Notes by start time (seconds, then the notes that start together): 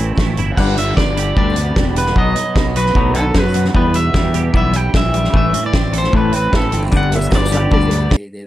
Already playing: A1 E3 A3 E4
0.00 A2 E3 C4
0.18 A1 A2 E3 A3, kick, snare
0.37 G1 A2 E3 E4, closed hi-hat
0.57 G1 G2 D3 G3 F#5, kick, crash
0.76 G2 D3 E5, closed hi-hat
0.97 G1 G2 D3 B3 D5, kick, snare
1.17 G2 D3 G4, closed hi-hat
1.36 D2 G2 D3 G3 D4 D5, kick
1.56 G2 D3 B3, closed hi-hat
1.76 E1 G2 D3 G3, kick, snare
1.96 G2 D3 B3 B4, closed hi-hat
2.06 snare
2.16 B1 B2 F#3 B3 D#5, kick
2.35 B2 F#3, closed hi-hat
2.55 B1 B2 F#3 B3, kick, snare
2.76 B2 F#3 F#4 B4, closed hi-hat
2.86 snare
2.95 B1 B2 F#3 B3 D#4, kick
3.15 B2 F#3 B3 A4, closed hi-hat
3.34 F#2 B2 F#3 B4, kick, snare
3.54 B2 F#3 B3, closed hi-hat
3.65 snare
3.74 E2 E3 G3 B3 B4, kick
3.93 B2 E3 G3 E5, closed hi-hat
4.14 E2 E3 G3, kick, snare
4.34 E3 G3 G4, closed hi-hat
4.53 B1 E3 G3 B3 E4 E5, kick
4.73 E3 G3 G5, closed hi-hat
4.94 A#1 E3 G3 E5, kick, snare
5.14 E3 G3, closed hi-hat
5.24 snare
5.32 A1 A2 E3 A3, kick
5.37 E5
5.53 A2 E3, closed hi-hat
5.66 D5
5.73 A1 A2 E3 C4, kick, snare
5.92 A2 E3 A4, closed hi-hat
5.98 C5
6.04 snare
6.12 A1 A2 E3 A3 E4, kick
6.17 B4
6.33 A2 E3 C4 B4, closed hi-hat
6.52 A1 A2 E3, kick, snare
6.56 A4
6.72 G1 A2 E3 C4, closed hi-hat
6.91 G1 G2 D3 G3 D4 B4, kick
6.97 F#5
7.12 G2 D3 E5, closed hi-hat
7.30 G1 G2 D3 B3, kick, snare
7.35 D5
7.51 G2 D3 G4, closed hi-hat
7.71 D2 G2 D3 G3 D4 D5, kick
7.90 G2 D3 B3, closed hi-hat
8.11 E1 G2 D3 G3, kick, snare